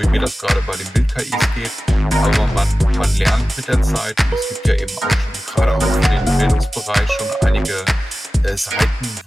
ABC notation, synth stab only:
X:1
M:4/4
L:1/16
Q:"Swing 16ths" 1/4=130
K:G#m
V:1 name="Synth stab"
z8 z3 [G,B,DA] z4 | z2 [G,B,DA] z12 z | z8 z3 [G,B,DA] z4 | z2 [G,B,DA] z12 z |
z8 z3 [G,B,DA] z4 |]